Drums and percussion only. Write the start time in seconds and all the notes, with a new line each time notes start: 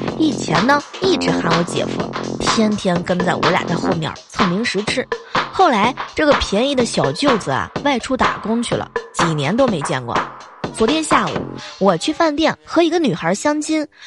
0.08 kick, closed hi-hat
0.22 closed hi-hat
0.31 closed hi-hat, open hi-hat
0.55 kick, snare, clap, closed hi-hat
0.80 closed hi-hat, open hi-hat
0.93 snare
1.04 kick, closed hi-hat
1.27 cross-stick, closed hi-hat, open hi-hat
1.51 kick, snare, clap, closed hi-hat
1.76 snare, closed hi-hat, open hi-hat
1.90 snare
1.99 kick, closed hi-hat
2.14 clap
2.24 closed hi-hat, open hi-hat
2.47 kick, snare, clap, closed hi-hat
2.72 closed hi-hat, open hi-hat
2.95 kick, closed hi-hat
3.09 snare
3.20 kick, cross-stick, closed hi-hat, open hi-hat
3.33 closed hi-hat
3.43 kick, snare, clap, closed hi-hat
3.58 closed hi-hat
3.68 closed hi-hat, open hi-hat
3.91 kick, closed hi-hat
4.06 closed hi-hat
4.16 closed hi-hat, open hi-hat
4.39 kick, snare, clap, closed hi-hat
4.64 closed hi-hat, open hi-hat
4.77 snare
4.87 kick, closed hi-hat
5.11 cross-stick, closed hi-hat, open hi-hat
5.36 kick, snare, clap, closed hi-hat
5.59 snare, closed hi-hat, open hi-hat
5.74 snare
5.84 kick, closed hi-hat
5.99 clap
6.08 closed hi-hat, open hi-hat
6.32 kick, snare, clap, closed hi-hat
6.55 closed hi-hat, open hi-hat
6.80 kick, closed hi-hat
6.94 snare
7.04 cross-stick, closed hi-hat, open hi-hat
7.18 closed hi-hat
7.28 kick, snare, clap, closed hi-hat
7.42 closed hi-hat
7.52 closed hi-hat, open hi-hat
7.76 kick, closed hi-hat
7.90 closed hi-hat
8.00 closed hi-hat, open hi-hat
8.24 kick, snare, clap, closed hi-hat
8.48 open hi-hat
8.72 kick, closed hi-hat
8.96 cross-stick, closed hi-hat, open hi-hat
9.20 kick, snare, clap, closed hi-hat
9.43 snare, closed hi-hat, open hi-hat
9.58 snare
9.67 kick, closed hi-hat
9.83 clap
9.92 closed hi-hat, open hi-hat
10.15 kick, snare, clap, closed hi-hat
10.40 closed hi-hat, open hi-hat
10.64 kick, closed hi-hat
10.78 snare
10.87 kick, cross-stick, snare, closed hi-hat
11.11 kick, clap, closed hi-hat
11.26 snare, closed hi-hat
11.36 kick, crash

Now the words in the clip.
以前呢一直喊我姐夫，天天跟在我俩的后面蹭零食吃。后来这个便宜的小舅子啊外出打工去了，几年都没见过。昨天下午我去饭店和一个女孩相亲，